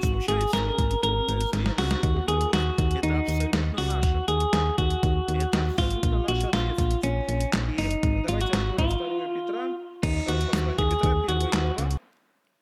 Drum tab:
CC |----------------|----------------|----------------|----------------|
HH |x-xxx-xxx-xxx-ox|x-xxx-xxx-xxx-ox|x-xxx-xxx-xxx-ox|x-xxx-xxx-xxx-ox|
CP |----------------|----------------|----------------|------------x---|
SD |----o-------oooo|----o-------o---|----o-------o---|----o-------o---|
BD |o-----o---------|o-----o---------|o-----o-o-----o-|o-----o---------|

CC |----------------|x---------------|
HH |x-xxx-xx--------|x-xxx-xxx-xxx-xx|
CP |----------------|------------x---|
SD |----o-----------|----o-------o---|
BD |o-----o---------|o-----o-o-------|